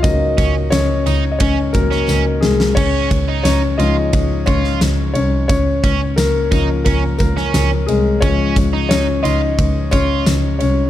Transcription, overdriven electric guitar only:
\new Staff \with { instrumentName = "Overdriven electric guitar" } { \time 4/4 \key des \major \tempo 4 = 88 r8 des'16 r8. ees'16 r16 des'16 r8 des'8 r8. | des'8 r16 ees'8 r16 f'16 r8. f'8 r4 | r8 des'16 r8. ees'16 r16 des'16 r8 des'8 r8. | des'8 r16 ees'8 r16 f'16 r8. f'8 r4 | }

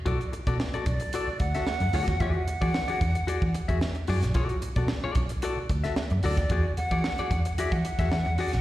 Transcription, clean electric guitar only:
\new Staff \with { instrumentName = "Clean electric guitar" } { \time 4/4 \key b \dorian \tempo 4 = 112 <fis' a' d''>16 r8 <fis' a' d''>16 r16 <fis' a' d''>16 r8 <fis' a' d''>16 r8 <fis' a' e''>16 r8 <fis' a' d''>16 r16 | <fis' gis' d''>16 r8 <fis' gis' d''>16 r16 <fis' gis' d''>16 r8 <fis' gis' d''>16 r8 <fis' gis' e''>16 r8 <fis' gis' d''>16 r16 | <fis' a' d''>16 r8 <fis' a' d''>16 r16 <fis' a' d''>16 r8 <fis' a' d''>16 r8 <fis' a' e''>16 r8 <fis' a' d''>16 r16 | <fis' gis' d''>16 r8 <fis' gis' d''>16 r16 <fis' gis' d''>16 r8 <fis' gis' d''>16 r8 <fis' gis' e''>16 r8 <fis' gis' d''>16 r16 | }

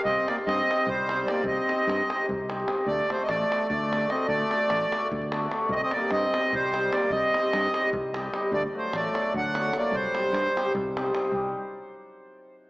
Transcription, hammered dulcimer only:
\new Staff \with { instrumentName = "Hammered dulcimer" } { \time 7/8 \tempo 4 = 149 r8 <c' ees' g' c''>8 r8 <c' ees' g' c''>8 r8 <c' ees' g' c''>8 <c' ees' g' c''>8 | r8 <c' ees' g' c''>8 r8 <c' ees' g' c''>8 r8 <c' ees' g' c''>8 <c' ees' g' c''>8 | r8 <a d' fis' a'>8 r8 <a d' fis' a'>8 r8 <a d' fis' a'>8 <a d' fis' a'>8 | r8 <a d' fis' a'>8 r8 <a d' fis' a'>8 r8 <a d' fis' a'>8 <a d' fis' a'>8 |
r8 <g c' ees' g'>8 r8 <g c' ees' g'>8 r8 <g c' ees' g'>8 <g c' ees' g'>8 | r8 <g c' ees' g'>8 r8 <g c' ees' g'>8 r8 <g c' ees' g'>8 <g c' ees' g'>8 | r8 <fis a d' fis'>8 r8 <fis a d' fis'>8 r8 <fis a d' fis'>8 <fis a d' fis'>8 | r8 <g c' ees' g'>8 r8 <g c' ees' g'>8 r8 <g c' ees' g'>8 <g c' ees' g'>8 |
<g c' ees' g'>8 r2. | }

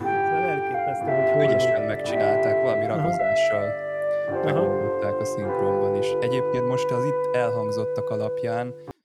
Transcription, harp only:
\new Staff \with { instrumentName = "Harp" } { \time 12/8 \key g \mixolydian \tempo 4. = 53 <g,, b e' g' a'>4. <g,, b e' g' a'>4. <g,, b e' g' a'>2. | <g,, d' f' g' a'>4. <g,, d' f' g' a'>1~ <g,, d' f' g' a'>8 | }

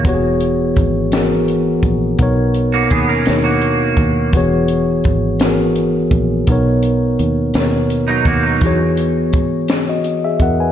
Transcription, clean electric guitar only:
\new Staff \with { instrumentName = "Clean electric guitar" } { \time 6/8 \key e \lydian \tempo 4. = 56 r2. | r8. <ais fis'>16 <b gis'>16 <cis' ais'>8 <ais fis'>4~ <ais fis'>16 | r2. | r2 r16 <fis dis'>16 <ais fis'>16 <fis dis'>16~ |
<fis dis'>16 r2 r8. | }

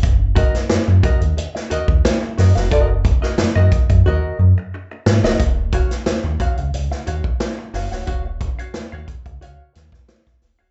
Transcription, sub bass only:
\new Staff \with { instrumentName = "Sub bass" } { \clef bass \time 4/4 \key ees \minor \tempo 4 = 90 ges,,8. r16 ges,16 ges,16 r16 ees,16 r8 ees,16 ees,16 r8 ges,16 f,,16 | ges,,8. r16 ges,16 ges,16 r16 ges,16 ees,16 r16 ges,16 r8. aes,16 d,,16 | ees,,8. r16 ees,16 ees,16 r16 des,16 des,16 r16 ees,16 r8. ges,,16 d,,16 | ees,,8. r16 ees,16 ees,16 r16 des,16 des,16 r16 ees,16 r8. ees,,16 d,,16 | }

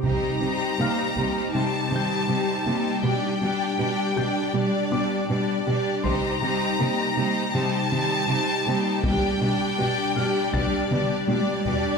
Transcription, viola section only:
\new Staff \with { instrumentName = "Viola section" } { \time 4/4 \key c \dorian \tempo 4 = 80 <g ees'>8 <g ees'>8 <g ees'>8 <g ees'>8 <g ees'>8 <g ees'>8 <g ees'>8 <g ees'>8 | <g d'>8 <g d'>8 <g d'>8 <g d'>8 <g d'>8 <g d'>8 <g d'>8 <g d'>8 | <g ees'>8 <g ees'>8 <g ees'>8 <g ees'>8 <g ees'>8 <g ees'>8 <g ees'>8 <g ees'>8 | <g d'>8 <g d'>8 <g d'>8 <g d'>8 <g d'>8 <g d'>8 <g d'>8 <g d'>8 | }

